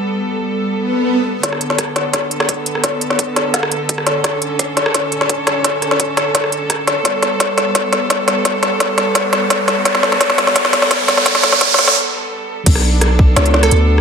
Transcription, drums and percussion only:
1.43 kick medium
1.43 snare soft
1.43 closed hi-hat medium
1.53 cross-stick medium
1.61 closed hi-hat soft
1.70 snare soft
1.78 kick medium
1.78 cross-stick medium
1.78 closed hi-hat medium
1.96 snare soft
1.96 closed hi-hat soft
2.13 kick medium
2.13 cross-stick medium
2.13 snare medium
2.13 closed hi-hat medium
2.31 closed hi-hat soft
2.40 cross-stick medium
2.40 snare soft
2.49 kick medium
2.49 closed hi-hat medium
2.66 closed hi-hat soft
2.75 cross-stick medium
2.84 kick loud
2.84 snare medium
2.84 closed hi-hat medium
3.01 closed hi-hat soft
3.10 snare soft
3.19 kick loud
3.19 closed hi-hat medium
3.36 cross-stick medium
3.36 snare medium
3.36 closed hi-hat soft
3.54 kick loud
3.54 snare medium
3.54 closed hi-hat medium
3.63 cross-stick medium
3.72 closed hi-hat soft
3.89 kick loud
3.89 closed hi-hat medium
3.98 cross-stick medium
4.07 snare medium
4.07 closed hi-hat soft
4.24 kick loud
4.24 cross-stick medium
4.24 snare medium
4.24 closed hi-hat medium
4.42 closed hi-hat soft
4.59 kick loud
4.59 cross-stick soft
4.59 closed hi-hat medium
4.77 snare medium
4.77 closed hi-hat soft
4.86 cross-stick medium
4.94 kick medium
4.94 snare medium
4.94 closed hi-hat medium
5.12 closed hi-hat soft
5.21 cross-stick medium
5.21 snare medium
5.29 kick medium
5.29 closed hi-hat medium
5.47 cross-stick medium
5.47 snare medium
5.47 closed hi-hat soft
5.64 kick loud
5.64 snare medium
5.64 closed hi-hat medium
5.82 cross-stick soft
5.82 closed hi-hat soft
5.91 snare medium
6.00 kick loud
6.00 closed hi-hat medium
6.17 cross-stick medium
6.17 snare medium
6.17 closed hi-hat soft
6.35 kick loud
6.35 snare medium
6.35 closed hi-hat medium
6.44 cross-stick soft
6.52 closed hi-hat soft
6.70 kick medium
6.70 cross-stick medium
6.70 closed hi-hat medium
6.87 snare medium
6.87 closed hi-hat soft
7.05 kick loud
7.05 snare medium
7.05 closed hi-hat medium
7.23 snare medium
7.23 closed hi-hat soft
7.40 kick loud
7.40 snare medium
7.40 closed hi-hat medium
7.58 snare medium
7.58 closed hi-hat soft
7.75 kick medium
7.75 snare medium
7.75 closed hi-hat medium
7.93 snare medium
7.93 closed hi-hat soft
8.10 kick loud
8.10 snare medium
8.10 closed hi-hat medium
8.28 snare medium
8.28 closed hi-hat soft
8.45 kick loud
8.45 snare medium
8.45 closed hi-hat medium
8.63 snare medium
8.63 closed hi-hat soft
8.80 kick loud
8.80 snare medium
8.80 closed hi-hat medium
8.98 snare medium
8.98 closed hi-hat soft
9.15 kick loud
9.15 snare medium
9.15 closed hi-hat medium
9.33 snare medium
9.33 closed hi-hat soft
9.50 kick medium
9.50 snare medium
9.50 closed hi-hat medium
9.68 snare medium
9.68 closed hi-hat soft
9.85 kick loud
9.85 snare medium
9.85 closed hi-hat medium
9.95 snare medium
10.03 snare medium
10.12 snare medium
10.21 kick loud
10.21 snare medium
10.21 closed hi-hat medium
10.30 snare medium
10.38 snare loud
10.38 closed hi-hat soft
10.47 snare medium
10.56 kick loud
10.56 snare loud
10.56 closed hi-hat medium
10.65 snare medium
10.73 snare medium
10.73 closed hi-hat soft
10.82 snare medium
10.91 kick loud
10.91 snare loud
10.91 closed hi-hat medium
11.08 snare loud
11.08 closed hi-hat soft
11.17 snare medium
11.26 kick loud
11.26 snare loud
11.26 closed hi-hat medium
11.35 snare medium
11.43 snare loud
11.43 closed hi-hat soft
11.52 snare medium
11.61 kick loud
11.61 snare loud
11.61 closed hi-hat medium
11.74 snare medium
11.79 snare loud
11.79 closed hi-hat soft
11.88 snare medium
12.66 kick loud
12.66 closed hi-hat medium
12.66 crash loud
12.75 cross-stick medium
13.01 cross-stick medium
13.01 closed hi-hat medium
13.19 kick loud
13.36 cross-stick medium
13.36 snare loud
13.36 closed hi-hat medium
13.46 closed hi-hat soft
13.54 snare medium
13.63 cross-stick medium
13.63 closed hi-hat soft
13.71 closed hi-hat medium

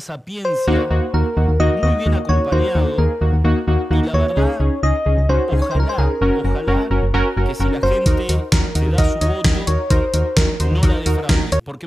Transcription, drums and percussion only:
8.06 kick loud
8.06 closed hi-hat medium
8.29 closed hi-hat medium
8.52 kick loud
8.52 snare loud
8.52 closed hi-hat medium
8.75 closed hi-hat medium
8.98 kick loud
8.98 closed hi-hat medium
9.21 closed hi-hat medium
9.44 kick loud
9.44 snare loud
9.44 closed hi-hat medium
9.67 closed hi-hat medium
9.90 kick loud
9.90 closed hi-hat medium
10.14 closed hi-hat medium
10.37 kick loud
10.37 snare loud
10.37 closed hi-hat medium
10.60 closed hi-hat medium
10.83 kick loud
10.83 closed hi-hat medium
11.06 closed hi-hat medium
11.29 kick loud
11.29 snare loud
11.29 closed hi-hat medium
11.52 closed hi-hat medium

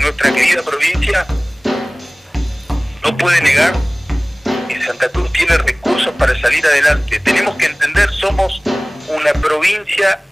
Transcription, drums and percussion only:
0.23 snare loud
0.23 open hi-hat medium
0.59 open hi-hat soft
0.94 kick loud
0.94 open hi-hat medium
1.29 kick medium
1.29 open hi-hat medium
1.64 snare loud
1.64 open hi-hat medium
1.99 open hi-hat soft
2.35 kick medium
2.35 open hi-hat medium
2.70 kick medium
2.70 open hi-hat soft
3.05 high tom soft
3.40 mid tom medium
3.58 snare medium
3.74 kick loud
3.74 open hi-hat medium
4.10 kick medium
4.10 open hi-hat soft
4.45 snare medium
4.45 open hi-hat medium
4.80 open hi-hat medium
5.14 kick medium
5.14 open hi-hat medium
5.50 kick medium
5.50 open hi-hat medium
5.84 snare loud
5.84 open hi-hat medium
6.19 kick medium
6.19 open hi-hat soft
6.55 open hi-hat medium
6.90 kick medium
6.90 open hi-hat soft
7.25 snare loud
7.25 open hi-hat medium
7.60 open hi-hat soft
7.95 kick medium
7.95 open hi-hat medium
8.30 kick medium
8.30 open hi-hat soft
8.65 snare loud
8.65 open hi-hat medium
9.00 open hi-hat soft
9.35 kick medium
9.35 open hi-hat medium

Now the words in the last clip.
nuestra querida provincia, no puede negar que Santa Cruz tiene recursos para salir adelante. Tenemos que entender, somos una provincia